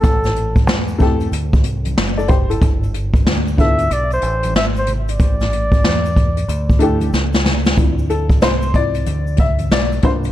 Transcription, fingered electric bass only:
X:1
M:4/4
L:1/8
Q:"Swing 16ths" 1/4=93
K:Dm
V:1 name="Fingered electric bass" clef=bass
A,,,2 E,,2 D,, C,, ^F,,,2 | G,,,2 D,,2 =B,,, A,,, ^G,,,2 | A,,,2 E,,2 D,,2 ^C,,2 | D,,2 C,,2 D,,2 =B,,, C,, |]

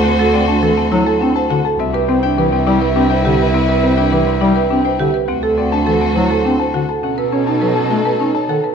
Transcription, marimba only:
X:1
M:3/4
L:1/16
Q:1/4=103
K:Clyd
V:1 name="Marimba"
C A C D A C E A D c F A | C B C D B C E B D c G B | C B C D B C E B D c G B | C A C D A C E A D c F A |
_D B D ^D B _D F B ^D _d A B |]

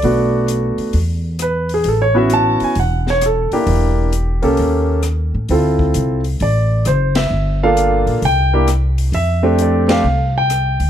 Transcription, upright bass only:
X:1
M:4/4
L:1/8
Q:"Swing" 1/4=132
K:F
V:1 name="Upright bass" clef=bass
=B,,,3 z E,,4 | A,,,3 z E,,,3 z | E,,,3 C,, _E,,3 A,, | D,,2 C,,2 A,,,2 _G,,,2 |
G,,,3 B,,, C,,4 | F,,4 C,,3 D,, |]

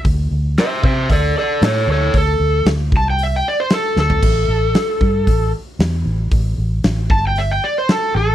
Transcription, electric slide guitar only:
X:1
M:4/4
L:1/16
Q:1/4=115
K:D
V:1 name="Electric slide guitar"
z4 [=ce]2 [ce]2 [Ad]2 [Ad]2 [A^c]2 [Ac]2 | A4 z2 a g e g d =c A2 A2- | A8- A2 z6 | z6 a g e g d =c A2 A2 |]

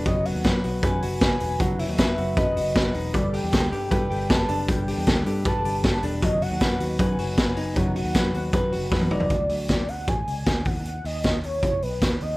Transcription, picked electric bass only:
X:1
M:4/4
L:1/16
Q:1/4=156
K:B
V:1 name="Picked electric bass" clef=bass
F,,,3 D,, F,,2 B,,,2 F,,2 F,,,4 E,,,2 | F,,,3 D,, F,,2 F,,,2 F,,2 F,,,4 E,,,2 | =G,,,3 E,, =D,,2 =G,,2 G,,2 G,,,4 F,,,2 | =G,,,3 E,, =D,,2 =G,,2 G,,2 G,,,4 E,,,2 |
F,,,3 D,, F,,2 D,,2 F,,2 F,,,6 | F,,,3 D,, F,,2 D,,2 F,,2 F,,,2 F,,2 F,,,2 | =D,,2 D,,6 =A,,,2 C,,2 D,,2 ^D,,2- | D,,2 D,,6 F,,,2 B,,,2 D,,2 D,,2 |]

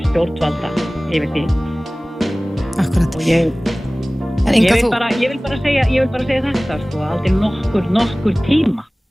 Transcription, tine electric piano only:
X:1
M:4/4
L:1/16
Q:1/4=83
K:Gm
V:1 name="Tine electric piano"
[E,B,DB]6- [E,B,DB] [E,B,DG]3 [E,B,DF]4 [C,G,B,F]2 | [C,G,B,F]6- [C,G,B,F] [C,G,B,F]4 [C,G,B,A]3 [B,,G,A,F]2 | [B,,G,A,G]6- [B,,G,A,G] [B,,G,FA]3 [B,,G,DA]4 [B,,G,A,F]2 |]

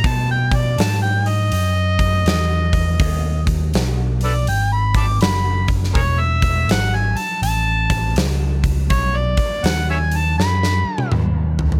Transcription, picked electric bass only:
X:1
M:4/4
L:1/8
Q:"Swing" 1/4=81
K:Bmix
V:1 name="Picked electric bass" clef=bass
B,,2 G,,2 F,,2 E,,2 | D,,2 B,,,2 G,,,2 F,,,2 | E,,,2 G,,, z A,,,2 C,,2 | B,,, z D,,2 F,, z D,,2 |]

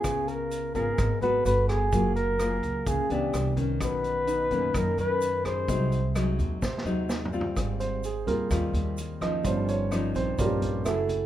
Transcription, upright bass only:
X:1
M:4/4
L:1/16
Q:1/4=128
K:Abmix
V:1 name="Upright bass" clef=bass
D,,6 A,,,2 A,,, z A,,,2 =G,,,4 | G,,,6 D,,2 D,, z D,,2 C,,4 | _C,,6 G,,2 G,, z G,,6 | C,,6 E,,2 E,, z E,,6 |
[K:Ab] A,,,6 E,,2 E,,2 E,,6 | G,,,6 B,,,2 B,,,2 B,,,2 _G,,,4 |]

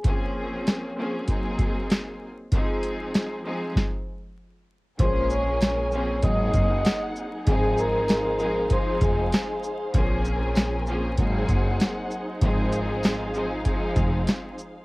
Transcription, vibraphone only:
X:1
M:4/4
L:1/16
Q:"Swing 16ths" 1/4=97
K:Bbm
V:1 name="Vibraphone"
z16 | z16 | [cc']2 [dd']6 [ee']2 e3 z3 | [Aa]2 [Bb]6 [cc']2 [Aa]6 |
z16 | z16 |]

